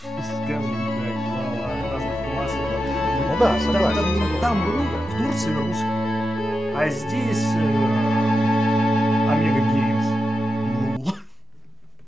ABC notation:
X:1
M:3/4
L:1/16
Q:1/4=97
K:A
V:1 name="Violin"
a4 c'2 b2 a2 g2 | f2 e2 c4 a4 | b4 ^d'2 ^b2 c'2 =b2 | b4 a4 z4 |
a12- | a12 |]
V:2 name="Violin"
c e c e c e c e c e c e | A c A c A c A c A c A c | B d B d A ^B A B G =B G B | A c A c A c A c A c A c |
A12- | A12 |]
V:3 name="Viola"
C E C E C E C E C E C E | C E C E C E C E C E C E | D F D F ^D F D F E =D E D | E C E C E4 G2 F2 |
C12- | C12 |]
V:4 name="Cello" clef=bass
A,,12 | C,,12 | D,,4 ^D,,4 E,,4 | A,,8- A,,2 z2 |
A,,12- | A,,12 |]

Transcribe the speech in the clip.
скажем так, два разных класса. Два, ну да, согласен. Там, там, согласен, там ру, да. в Турции русские, а здесь э, Омега Геймс. Лул.